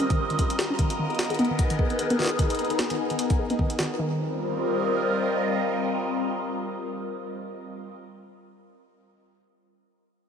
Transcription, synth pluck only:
0.10 0.18 D#3 medium
0.30 0.35 D#3 medium
0.59 0.66 G4 loud
0.70 0.73 C#4 loud
0.79 0.89 D#3 medium
0.99 1.06 D#3 medium
1.30 1.35 G#4 loud
1.39 1.43 B3 loud
1.50 1.58 D#3 medium
1.70 1.75 D#3 medium
1.99 2.06 G#4 medium
2.10 2.13 B3 loud
2.19 2.29 D#3 medium
2.39 2.46 D#3 medium
2.70 2.75 G#4 loud
2.79 2.83 B3 loud
2.90 2.98 D#3 medium
3.10 3.15 D#3 medium
3.39 3.46 G#4 loud
3.50 3.53 B3 loud
3.59 3.69 D#3 medium
3.79 3.86 D#3 medium
3.99 4.18 D#3 medium

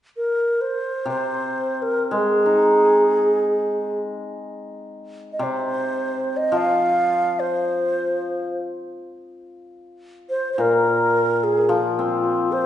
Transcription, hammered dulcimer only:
1.06 3.10 C3 soft
2.11 4.16 G#3 soft
2.46 3.82 D#4 soft
5.39 6.54 C3 soft
6.52 8.60 F3 medium
10.58 12.25 A#2 soft
11.69 12.65 F3 soft
11.99 12.65 C4 soft

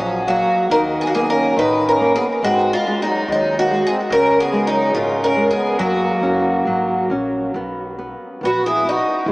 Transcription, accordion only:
0.00 0.23 F3 medium
0.25 0.66 A#3 medium
0.70 0.83 D#4 medium
0.99 1.05 B3 medium
1.07 1.13 A#3 medium
1.13 1.27 B3 medium
1.29 1.55 C#4 medium
1.58 1.84 D#4 medium
1.87 2.13 C#4 medium
2.15 2.28 B3 medium
2.47 2.72 C4 medium
2.76 3.00 G#3 medium
3.03 3.28 F#3 medium
3.30 3.55 F#3 medium
3.58 3.82 A#3 medium
3.88 4.00 C4 medium
4.14 4.38 C#4 medium
4.42 4.66 B3 medium
4.69 4.93 F#3 medium
4.97 5.22 G#3 medium
5.24 5.49 C#4 medium
5.53 5.78 B3 medium
5.80 7.07 A#3 medium
8.43 8.63 B4 medium
8.65 8.84 G#4 medium
8.90 9.27 F#4 medium

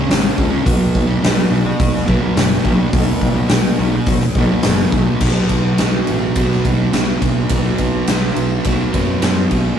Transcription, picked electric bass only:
0.09 0.29 G#1 medium
0.38 0.58 C#2 medium
0.66 0.86 B1 medium
0.95 1.15 B1 loud
1.23 1.43 B1 medium
1.51 1.71 B1 medium
1.80 2.00 B1 medium
2.08 2.28 B1 medium
2.36 2.56 F#1 medium
2.65 2.85 B1 medium
2.93 3.13 B1 medium
3.21 3.41 B1 loud
3.50 3.70 B1 loud
3.79 3.99 B1 medium
4.07 4.27 B1 medium
4.35 4.55 B1 medium
4.65 4.84 F#1 medium
4.93 5.13 B1 medium
5.21 5.43 B1 medium
5.50 5.72 B1 medium
5.81 6.02 B1 medium
6.09 6.30 A1 medium
6.36 6.58 B1 medium
6.65 6.87 B1 medium
6.94 7.15 B1 medium
7.22 7.44 B1 medium
7.50 7.72 B1 medium
7.79 8.01 B1 medium
8.08 8.30 B1 medium
8.36 8.58 B1 medium
8.66 8.87 B1 medium
8.94 9.16 F#2 medium
9.22 9.44 F#2 medium
9.51 9.73 B1 medium

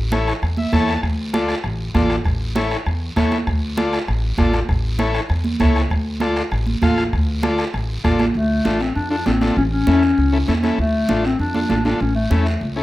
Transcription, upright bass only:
0.00 0.30 A1 medium
0.43 0.67 E2 medium
0.73 0.97 E2 medium
1.03 1.52 D2 medium
1.64 1.89 A1 medium
1.95 2.19 A1 medium
2.25 2.74 A1 medium
2.86 3.11 E2 medium
3.17 3.41 E2 medium
3.47 3.96 D2 medium
4.08 4.33 A1 medium
4.39 4.63 A1 medium
4.69 5.18 A1 medium
5.30 5.54 E2 medium
5.61 5.85 C#2 medium
5.91 6.40 D2 medium
6.52 6.76 A1 medium
6.83 7.07 A1 medium
7.13 7.62 D2 medium
7.74 7.98 A1 medium
8.05 8.29 A1 medium
8.35 8.59 D2 medium
8.65 8.90 A1 medium
8.96 9.20 F2 medium
9.26 9.51 A1 medium
9.57 9.81 A1 loud
9.87 10.12 E2 medium
10.18 10.42 C#2 medium
10.48 10.73 E2 medium
10.78 11.03 D2 medium
11.09 11.33 A1 medium
11.39 11.64 F2 medium
11.70 11.94 A1 medium
12.01 12.25 A1 medium
12.31 12.55 E2 medium
12.61 12.82 C#2 medium

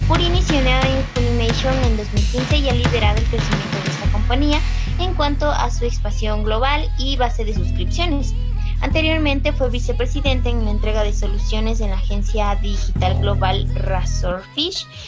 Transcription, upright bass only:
0.01 0.80 G1 medium
0.82 0.99 E1 medium
1.16 2.14 G1 medium
2.70 3.49 E1 medium
4.05 4.84 E1 medium
4.87 7.53 E1 medium
7.56 8.88 E1 medium
8.90 10.23 E1 medium
10.26 12.93 E1 medium
12.95 14.27 E1 medium

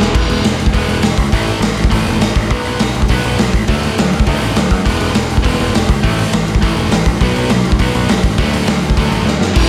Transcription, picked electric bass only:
0.00 0.14 E1 medium
0.14 0.25 E1 medium
0.29 0.40 E1 medium
0.44 0.54 E1 medium
0.58 0.68 E1 medium
0.74 0.84 E1 medium
0.88 0.98 E1 medium
1.02 1.12 E1 medium
1.18 1.28 C#2 medium
1.32 1.53 A1 medium
1.60 1.71 A1 medium
1.75 1.86 A1 medium
1.92 2.02 A1 medium
2.05 2.16 E1 medium
2.19 2.30 A1 medium
2.36 2.50 A1 medium
2.50 2.61 B1 medium
2.65 2.75 B1 medium
2.81 2.91 B1 medium
2.96 3.06 B1 medium
3.09 3.20 B1 medium
3.25 3.35 B1 medium
3.40 3.49 B1 medium
3.53 3.63 A1 medium
3.68 3.88 D2 medium
4.00 4.09 D2 medium
4.13 4.23 D2 medium
4.27 4.38 D2 medium
4.41 4.52 A1 medium
4.57 4.67 D2 medium
4.71 4.81 F#2 medium
4.86 4.96 E1 medium
5.00 5.10 E1 medium
5.15 5.26 E1 medium
5.30 5.40 E1 medium
5.45 5.55 E1 medium
5.60 5.70 E1 medium
5.75 5.85 E1 medium
5.89 5.99 C#2 medium
6.04 6.24 A1 medium
6.33 6.43 A1 medium
6.47 6.58 A1 medium
6.62 6.73 A1 medium
6.76 6.87 E1 medium
6.91 7.02 A1 medium
7.06 7.16 A#1 medium
7.21 7.31 B1 medium
7.36 7.46 B1 medium
7.50 7.60 B1 medium
7.65 7.75 B1 medium
7.80 7.90 B1 medium
7.95 8.05 B1 medium
8.10 8.20 B1 medium
8.24 8.34 A1 medium
8.39 8.59 D2 medium
8.68 8.78 D2 medium
8.82 8.93 D2 medium
8.97 9.07 D2 medium
9.11 9.22 A1 medium
9.26 9.36 D2 medium
9.40 9.50 F#2 medium
9.56 9.69 E1 medium

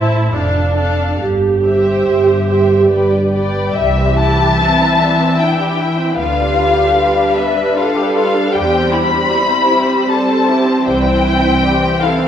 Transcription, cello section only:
0.00 0.23 A2 medium
0.33 1.11 F2 medium
1.21 1.97 G2 medium
2.07 2.80 G2 medium
2.90 3.66 G2 medium
3.77 4.57 G4 medium
4.61 5.40 C4 medium
5.40 5.78 D4 medium
5.79 6.17 E4 medium
6.18 6.96 F4 medium
6.96 7.35 G4 medium
7.37 7.77 B4 medium
7.77 8.55 A4 medium
8.54 9.31 G4 medium
9.31 9.70 E4 medium
9.70 10.09 G4 medium
10.09 10.47 A4 medium
10.49 10.87 G4 medium
10.87 11.63 E4 medium
11.64 12.01 G4 medium
12.02 12.27 A4 medium

